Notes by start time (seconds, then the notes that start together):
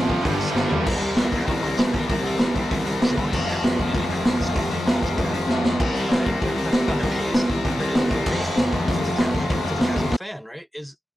Already playing: A1
0.07 F2 C3 F3, kick
0.23 G1 G2 D3 G3, kick, open hi-hat
0.39 G2 D3 G3
0.53 G1 G2 D3 G3, snare
0.68 D2 G2 D3 G3, floor tom
0.85 C2 C3 G3 C4, kick, crash
1.01 C3 G3 C4, open hi-hat
1.16 C2 C3 G3 C4, snare, open hi-hat
1.31 C2 C3 G3 C4, kick, open hi-hat
1.46 C2 C3 G3 C4, kick, open hi-hat
1.61 C2 C3 G3 C4, open hi-hat
1.76 C2 C3 G3 C4, snare, open hi-hat
1.92 C2 C3 G3 C4, kick, open hi-hat
2.07 C2 C3 G3 C4, kick, open hi-hat
2.23 C2 C3 G3 C4, open hi-hat
2.38 C2 C3 G3 C4, snare, open hi-hat
2.54 C2 C3 G3 C4, kick, open hi-hat
2.69 C2 C3 G3 C4, kick, open hi-hat
2.85 C2 C3 G3 C4, open hi-hat
3.00 C2 C3 G3 C4, snare, open hi-hat
3.16 C2 C3 G3 C4, kick, open hi-hat
3.32 F1 F2 C3 F3, kick, crash
3.47 F2 C3 F3, open hi-hat
3.62 F1 F2 C3 F3, snare, open hi-hat
3.77 F1 F2 C3 F3, kick, open hi-hat
3.93 F1 F2 C3 F3, kick, open hi-hat
4.08 F1 F2 C3 F3, open hi-hat
4.24 F1 F2 C3 F3, snare, open hi-hat
4.39 F1 F2 C3 F3, kick, open hi-hat
4.54 F1 F2 C3 F3, kick, open hi-hat
4.70 F1 F2 C3 F3, open hi-hat
4.86 F1 F2 C3 F3, snare, open hi-hat
5.01 F1 F2 C3 F3, kick, open hi-hat
5.16 F1 F2 C3 F3, kick, open hi-hat
5.32 F1 F2 C3 F3, open hi-hat
5.47 F1 F2 C3 F3, snare
5.62 F1 F2 C3 F3, snare
5.78 C2 C3 G3 C4, kick, crash
5.94 C3 G3 C4, open hi-hat
6.09 C2 C3 G3 C4, snare, open hi-hat
6.24 C2 C3 G3 C4, kick, open hi-hat
6.40 C2 C3 G3 C4, kick, open hi-hat
6.55 C2 C3 G3 C4, open hi-hat
6.71 C2 C3 G3 C4, snare, open hi-hat
6.86 C2 C3 G3 C4, kick, open hi-hat
7.03 C2 C3 G3 C4, kick, open hi-hat
7.18 C2 C3 G3 C4, open hi-hat
7.32 C2 C3 G3 C4, snare, open hi-hat
7.48 C2 C3 G3 C4, kick, open hi-hat
7.64 C2 C3 G3 C4, kick, open hi-hat
7.79 C2 C3 G3 C4, open hi-hat
7.94 C2 C3 G3 C4, snare, open hi-hat
8.10 C2 C3 G3 C4, kick, open hi-hat
8.24 F1 F2 C3 F3, kick, crash
8.40 F2 C3 F3, open hi-hat
8.56 F1 F2 C3 F3, snare, open hi-hat
8.71 F1 F2 C3 F3, kick, open hi-hat
8.87 F1 F2 C3 F3, kick, open hi-hat
9.02 F1 F2 C3 F3, open hi-hat
9.18 F1 F2 C3 F3, snare, open hi-hat
9.32 F1 F2 C3 F3, kick, open hi-hat
9.48 F1 F2 C3 F3, kick, open hi-hat
9.63 F1 F2 C3 F3, open hi-hat
9.79 F1 F2 C3 F3, snare, open hi-hat
9.95 F1 F2 C3 F3, kick, open hi-hat
10.10 F1 F2 C3 F3, kick, snare